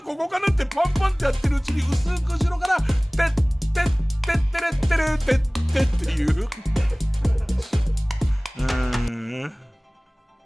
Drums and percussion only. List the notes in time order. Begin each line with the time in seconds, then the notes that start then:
0.47 kick, closed hi-hat
0.71 finger snap, closed hi-hat
0.85 snare, closed hi-hat
0.96 kick, snare, closed hi-hat
1.09 snare, closed hi-hat
1.20 closed hi-hat, open hi-hat
1.33 snare, closed hi-hat
1.44 kick, closed hi-hat
1.57 closed hi-hat
1.68 finger snap, snare, closed hi-hat
1.82 snare, closed hi-hat
1.92 kick, snare, closed hi-hat
2.06 snare
2.17 closed hi-hat
2.30 closed hi-hat
2.40 kick, closed hi-hat
2.54 closed hi-hat
2.65 finger snap, closed hi-hat
2.78 closed hi-hat
2.89 kick, snare, closed hi-hat
3.02 closed hi-hat
3.13 closed hi-hat
3.27 snare, closed hi-hat
3.37 kick, closed hi-hat
3.51 closed hi-hat
3.62 closed hi-hat
3.75 snare, closed hi-hat
3.85 kick, snare, closed hi-hat
4.10 closed hi-hat
4.24 finger snap, closed hi-hat
4.34 kick, closed hi-hat
4.59 finger snap, closed hi-hat
4.71 snare, closed hi-hat
4.83 kick, snare, closed hi-hat
4.96 snare, closed hi-hat
5.07 closed hi-hat, open hi-hat
5.20 snare, closed hi-hat
5.31 kick, closed hi-hat
5.45 closed hi-hat
5.55 finger snap, snare, closed hi-hat
5.69 snare, closed hi-hat
5.79 kick, snare, closed hi-hat
5.93 snare
6.04 closed hi-hat
6.17 closed hi-hat
6.28 kick, closed hi-hat
6.41 closed hi-hat
6.52 finger snap, closed hi-hat
6.66 closed hi-hat
6.76 kick, snare, closed hi-hat
6.89 closed hi-hat
7.00 closed hi-hat
7.14 snare, closed hi-hat
7.25 kick, closed hi-hat
7.38 closed hi-hat
7.49 closed hi-hat
7.62 snare, closed hi-hat
7.72 kick, snare, closed hi-hat
7.87 closed hi-hat
7.97 closed hi-hat
8.11 finger snap, closed hi-hat
8.21 kick, closed hi-hat
8.45 finger snap, closed hi-hat
8.59 snare, closed hi-hat
8.69 kick, snare, clap, closed hi-hat
8.83 snare, closed hi-hat
8.93 clap, closed hi-hat, open hi-hat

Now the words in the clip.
ここかな？ってパンパンってやってるうちに薄く後ろから、てってってってれってれってってっていう。うーん。